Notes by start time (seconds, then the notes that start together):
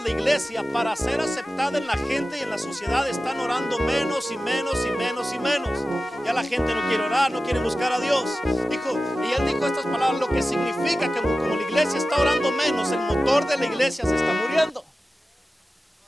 0.06 D#2 F#4, kick
0.20 B4
0.30 F#3 D#4 A#4
0.45 snare
0.53 C#2 A#4, snare
0.68 snare
0.76 F#3 D#4 B4, snare
0.88 A#4, snare
0.99 B1 G#4, kick
1.12 F#4
1.23 F#3 D#4 F#4, snare
1.38 snare
1.44 F#2 G#4, snare
1.61 snare
1.67 F#3 A#4, snare
1.71 D#4
1.83 snare
1.90 C#2 G#4, kick
2.04 C#5
2.16 F3 C#4 B4, snare
2.29 snare
2.38 G#1 B4, snare
2.52 snare
2.62 F3 C#4 C#5, snare
2.75 B4
2.84 C#2 F4 A#4, kick
2.96 F4 G#4
3.01 snare
3.06 B1 F3 C#4 F4 G#4
3.12 snare
3.24 snare
3.30 C#2 F4 A#4
3.34 snare
3.52 F3 C#4 G#4 B4
3.57 D#2, snare
3.70 snare
3.76 D#2 A#4 C#5
3.80 kick
3.89 B4 D#5
3.98 F#3 D#4 A#4 C#5
4.03 snare
4.16 snare
4.23 A#1 A#4 C#5
4.27 snare
4.36 G#4 B4, snare
4.47 F#3 D#4 A#4 C#5, snare
4.62 snare
4.70 B1 B4 D#5, kick
4.94 F#3 D#4 A#4 C#5, snare
5.09 snare
5.17 C2 F#4 B4, snare
5.39 F#3 D#4 F4 G#4, snare
5.47 D#4 F#4
5.52 F4 G#4, snare
5.64 C#2 C#4 F#4, kick
5.77 G#4 B4
5.86 F3 C#4 F#4 A#4
5.90 snare
6.02 snare
6.10 C#2 F4 A#4, snare
6.18 G#4 B4
6.23 F#4 A#4, snare
6.34 F3 C#4, snare
6.48 snare
6.56 D#2 D#4 F#4, kick
6.81 F#2 F#3 D#4, snare
6.95 snare
7.04 F2, snare
7.18 snare
7.27 D#2 F#3 D#4, snare
7.31 F4 G#4
7.43 snare
7.50 D#2 F#3 D#4 F#4, kick
7.64 G#4 B4
7.74 F#3 D#4 F#4 A#4, snare
7.89 snare
7.96 A#1 F#3 D#4 A#4, snare
8.01 F#4
8.11 snare
8.19 F#3 D#4 G#4 B4, snare
8.34 F#4 A#4, snare
8.43 B1 F#3 D#4 G#4, kick
8.57 D#4 F#4
8.66 F#3 D#4 F#4, snare
8.82 snare
8.90 B1 F#3 D#4 G#4, snare
9.04 snare
9.13 F#3 D#4 F#4 A#4, snare
9.28 snare
9.36 C#2 F3 C#4 F4 G#4, kick
9.51 A#4 C#5
9.59 F3 C#4 G#4 B4, snare
9.74 snare
9.82 G#1 F3 C#4 G#4 B4, snare
9.97 snare
10.06 F3 C#4 A#4 C#5, snare
10.18 F#4 G#4 B4, snare
10.23 G#4 B4
10.29 C#2 F3 C#4 F4 A#4, kick
10.42 F4 G#4, snare
10.52 F3 C#4 F4 G#4, snare
10.67 snare
10.75 G#1 F3 C#4 F4 A#4, snare
10.92 snare
10.99 F3 C#4 G#4 B4, snare
11.23 D#2 F#3 D#4 A#4 C#5, kick
11.37 A#4 B4 C#5 D#5
11.41 B4 D#5
11.46 F#3 D#4 A#4 C#5, snare
11.61 snare
11.70 F#2 F#3 D#4 A#4 C#5, snare
11.82 G#4 B4, snare
11.92 F#3 D#4 A#4 C#5, snare
12.07 F5, snare
12.11 C#5
12.16 B1 F#3 D#4 B4 D#5, kick
12.39 F#3 D#4 A#4 C#5, snare
12.54 snare
12.62 F#2 F#3 D#4 F#4 B4, snare
12.77 snare
12.86 F#3 D#4 F4 G#4, snare
12.99 snare
13.09 C#2 F3 C#4 F#4, kick
13.23 G#4 B4
13.33 F3 C#4 F#4 A#4, snare
13.46 snare
13.56 G#1 F3 C#4 F4 A#4, snare
13.69 snare
13.80 F3 C#4, snare
14.02 D#2 F#3 D#4 F#4, kick
14.17 snare
14.27 F#3 D#4, snare
14.40 snare
14.49 A#1 F#3 D#4, snare
14.62 snare